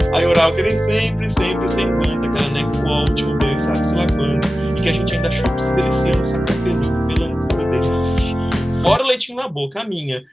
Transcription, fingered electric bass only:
Already playing: F1
0.35 F1
0.69 G#1
1.03 A1
2.38 A1
2.73 C#2
3.07 D2
3.41 D#2
4.43 D2
4.77 A#1
5.12 B1
5.46 C2
6.49 A#1
6.82 D#1
7.16 E1
7.50 F1
8.53 F1
8.87 G#1

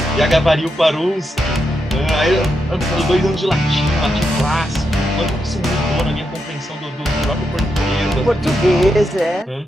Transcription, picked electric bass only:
Already playing: D1
0.31 D1
1.38 D1
1.56 D1
1.91 D1
2.09 G1
2.45 D1
2.80 D1
3.16 D1
3.51 D2
3.86 D1
4.05 G#1
4.22 D1
4.40 D1
4.75 D1
4.93 G1
5.29 D1
5.65 D1
6.00 D1
7.06 D1
7.24 D1
7.59 D1
7.77 G1
8.12 D1
8.47 D1
8.83 D1

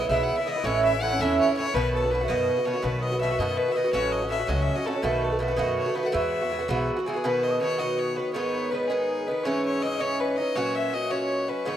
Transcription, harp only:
Already playing: B3 A4 B4 C#5 D#5
0.09 E5
0.45 D#5
0.63 C#5
0.84 E5
1.02 F#5
1.19 E5
1.40 C#5
1.56 C#5
1.73 B4
1.94 A4
2.10 B4
2.23 E5
2.29 D#5
2.66 C#5
2.82 B4
3.01 D#5
3.19 E5
3.38 D#5
3.56 B4
3.74 D#5
3.91 C#5
4.12 D#5
4.30 E5
4.48 D#5
4.85 A4
5.03 B4
5.22 A4
5.40 B4
5.57 D#5
5.78 C#5
5.92 C#5
5.96 B4
6.14 E5
7.07 G#4
7.25 B4
7.45 D#5
7.61 C#5
7.78 D#5
7.98 C#5
8.16 B4
8.33 C#5
8.54 B4
8.71 B4
8.89 G#4
9.26 B4
9.43 C#5
9.65 C#5
9.81 D#5
9.96 C#5 D#5
10.20 B4
10.37 D#5
10.55 C#5
10.76 E5
10.94 D#5
11.11 C#5
11.49 B4
11.67 C#5

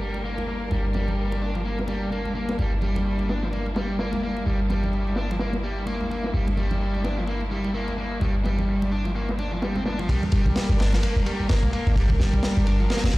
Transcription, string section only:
Already playing: G3 A#3 D4 A#4
2.59 E4
10.09 G3 A#3 D4 A#4

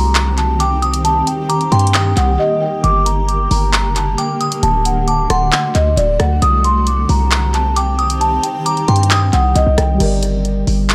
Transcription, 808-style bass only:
Already playing: C2
1.72 G2
2.17 C2
2.84 G1
3.51 G1
3.85 F#1
4.63 D1
5.30 D1
5.75 D2
5.97 D1
6.20 D2
6.42 C2
7.09 C2
8.88 G2
9.33 C2
9.55 C2
9.67 C2
9.78 C2
10.00 G1
10.67 G1

